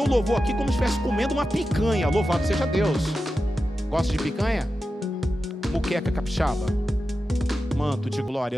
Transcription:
<<
  \new Staff \with { instrumentName = "Flute" } { \time 4/4 \key gis \minor \tempo 4 = 145 r8 gis''4 ais''4 gis''8 r4 | r8 fis''4 dis''4. r4 | r1 | r1 |
r1 | }
  \new Staff \with { instrumentName = "Ambient pad" } { \time 4/4 \key gis \minor <gis gis' b' dis''>1 | <dis dis' cis'' fis''>1 | r1 | r1 |
r1 | }
  \new Staff \with { instrumentName = "Synth keys" } { \clef bass \time 4/4 \key gis \minor gis8 gis8 gis8 b8 gis8 gis4 gis'8 | dis8 dis8 dis8 cis'8 dis8 dis4 fis'8 | gis8 gis8 gis8 b8 gis8 gis4 gis'8 | fis8 fis8 fis8 ais8 fis8 fis4 fis'8 |
gis8 gis8 gis8 b8 gis8 gis4 gis'8 | }
  \new Staff \with { instrumentName = "808-style bass" } { \clef bass \time 4/4 \key gis \minor gis,,8 b,,16 gis,,8. b,,2~ b,,8 | dis,8. dis,8 e,16 dis,4 dis8 dis8 r8 | gis,,8 gis,,4 gis,,8 r8 gis,,4 r8 | r8 fis,,8 r8 fis,,8 r8 fis,,8. fis,,8 ais,,16 |
gis,,8 gis,,4 b,,4 gis,4. | }
  \new DrumStaff \with { instrumentName = "Drums" } \drummode { \time 4/4 <hh bd>8 hh16 bd16 hh8 <hh bd>16 bd16 <hh sn>4 hh8 hh32 hh32 hh32 hh32 | <hh bd>8 hh16 bd16 hh8 <hh bd sn>16 bd16 <hh sn>8 bd16 sn16 <hh bd sn>16 sn16 <hh hho sn>16 <hh sn>16 | <hh bd>8 <hh bd>8 hh8 <hh bd>32 hh32 <hh bd>32 hh32 <hh sn>8 <hh bd>8 hh8 hh8 | hh8 <hh bd>8 hh8 <hh bd sn>16 bd16 <hh sn>8 bd8 hh16 bd16 hho8 |
<hh bd>8 <hh bd>8 hh8 <hh bd>32 hh32 <hh bd>32 hh32 <hh sn>8 <hh bd>8 hh8 hh8 | }
>>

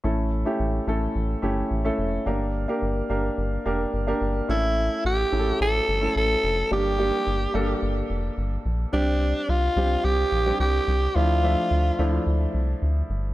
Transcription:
<<
  \new Staff \with { instrumentName = "Alto saxophone" } { \time 4/4 \key a \phrygian \tempo 4 = 108 r1 | r1 | e'4 g'4 a'4 a'4 | g'2 r2 |
d'4 f'4 g'4 g'4 | f'2 r2 | }
  \new Staff \with { instrumentName = "Grand piano" } { \time 4/4 \key a \phrygian <a cis' e' a'>8. <a cis' e' g'>8. <a cis' e' a'>8. r16 <a cis' e' g'>8. <a cis' e' a'>8. | <bes d' g' bes'>8. <bes d' g' bes'>8. <bes d' g' bes'>8. r16 <bes d' g' bes'>8. <bes d' g' bes'>8. | <a cis' e' a'>4~ <a cis' e' a'>16 r16 <a cis' e' gis' a'>4 r16 <a cis' e' a'>4 r16 | <g bes d' g'>8 <g bes d' g'>8. r16 <g bes d' a'>4.~ <g bes d' a'>16 r8. |
<g c' d' g'>4~ <g c' d' g'>16 r16 <g c' d' g'>4 r16 <g c' d' g'>4 r16 | <f a d' e'>8 <f a d' e''>8. r16 <f a d' e'>4.~ <f a d' e'>16 r8. | }
  \new Staff \with { instrumentName = "Analog synth bass" } { \clef bass \time 4/4 \key a \phrygian a,,4 a,,8 a,,8 a,,8 g,,8 a,,8 f,,8 | g,,4 g,,8 g,,8 g,,8 f,,8 g,,8 g,,8 | a,,4 a,,8 a,,8 a,,8 g,,8 a,,8 f,,8 | g,,4 g,,8 g,,8 g,,8 f,,8 g,,8 bes,,8 |
c,4 c,8 c,8 c,8 bes,,8 c,8 c,8 | d,4 d,8 d,8 d,8 c,8 d,8 g,,8 | }
>>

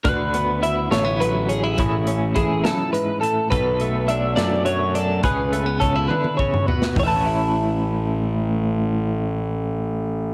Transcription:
<<
  \new Staff \with { instrumentName = "Clean electric guitar" } { \time 6/8 \key a \major \tempo 4. = 70 b'4 e''8 cis''8 b'8 gis'8 | r4 gis'8 a'8 b'8 a'8 | b'4 e''8 d''8 cis''8 a'8 | b'4 a'8 b'8 cis''8 b'8 |
<cis'' e'' a''>2.~ | <cis'' e'' a''>2. | }
  \new Staff \with { instrumentName = "Clean electric guitar" } { \time 6/8 \key a \major << { fis'8 b8 e'8 a16 b8. cis'16 e'16 | <e cis' e' gis'>8 cis'8 e'2 | a'8 a8 d'8 a4 d'8 | gis'8 a16 b16 cis'16 e'4.~ e'16 |
<e cis' e'>2.~ | <e cis' e'>2. | } \\ { d2 fis4 | a,4. fis,8 gis,8 a,8 | b,2 fis4 | cis4. d8 cis8 b,8 |
a,2.~ | a,2. | } >> }
  \new Staff \with { instrumentName = "Picked electric bass" } { \clef bass \time 6/8 \key a \major d,4. a,,4. | a,,4 a,,8 r4. | b,,4. fis,4. | cis,4 cis,8 r4. |
a,,2.~ | a,,2. | }
  \new DrumStaff \with { instrumentName = "Drums" } \drummode { \time 6/8 <hh bd>8 hh8 hh8 <hh sn>8 hh8 hh8 | <hh bd>8 hh8 <hh bd>8 <hh sn>8 hh8 hh8 | <hh bd>8 hh8 hh8 <hh sn>8 hh8 hh8 | <hh bd>8 hh8 <hh bd>8 tommh16 tommh16 bd16 toml16 tomfh16 sn16 |
<hho bd tomfh>4. r4. | r4. r4. | }
>>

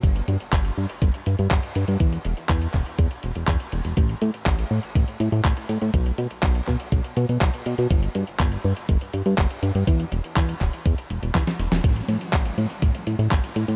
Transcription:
<<
  \new Staff \with { instrumentName = "Analog synth bass" } { \clef bass \time 4/4 \key a \mixolydian \tempo 4 = 122 g,,16 r16 g,16 r16 g,,16 r16 g,16 r16 g,,16 r16 g,16 g,16 g,,16 r16 g,16 g,16 | e,16 r16 e,,16 r16 e,16 r16 e,,16 r16 e,16 r16 e,,16 e,,16 e,16 r16 e,,16 e,,16 | a,,16 r16 a,16 r16 a,,16 r16 a,16 r16 a,,16 r16 a,16 a,16 a,,16 r16 a,16 a,16 | b,,16 r16 b,16 r16 b,,16 r16 b,16 r16 b,,16 r16 b,16 b,16 b,,16 r16 b,16 b,16 |
g,,16 r16 g,16 r16 g,,16 r16 g,16 r16 g,,16 r16 g,16 g,16 g,,16 r16 g,16 g,16 | e,16 r16 e,,16 r16 e,16 r16 e,,16 r16 e,16 r16 e,,16 e,,16 e,16 r16 e,,16 e,,16 | a,,16 r16 a,16 r16 a,,16 r16 a,16 r16 a,,16 r16 a,16 a,16 a,,16 r16 a,16 a,16 | }
  \new DrumStaff \with { instrumentName = "Drums" } \drummode { \time 4/4 <hh bd>16 hh16 hh16 hh16 <hc hh bd>16 hh8 hh16 <hh bd>16 hh16 hh16 hh16 <hc hh bd>16 hh16 hh16 hh16 | <hh bd>16 hh16 hh16 hh16 <hc hh bd>16 hh16 <hc bd>16 hh16 <hh bd>16 hh16 hh16 hh16 <hc hh bd>16 hh16 hh16 hh16 | <hh bd>16 hh16 hh16 hh16 <hc hh bd>16 hh8 hh16 <hh bd>16 hh16 hh16 hh16 <hc hh bd>16 hh16 hh16 hh16 | <hh bd>16 hh16 hh16 hh16 <hc hh bd>16 hh16 <hc bd>16 hh16 <hh bd>16 hh16 hh16 hh16 <hc hh bd>16 hh16 hh16 hh16 |
<hh bd>16 hh16 hh16 hh16 <hc hh bd>16 hh8 hh16 <hh bd>16 hh16 hh16 hh16 <hc hh bd>16 hh16 hh16 hh16 | <hh bd>16 hh16 hh16 hh16 <hc hh bd>16 hh16 <hc hh bd>16 hh16 <hh bd>16 hh16 hh16 hh16 <hc hh bd sn>16 <hh sn>16 hh16 <hh sn>16 | <hh bd>16 hh16 hh16 hh16 <hc hh bd>16 hh16 hh16 hh16 <hh bd>16 hh16 hh16 hh16 <hc hh bd>16 hh16 hh16 hh16 | }
>>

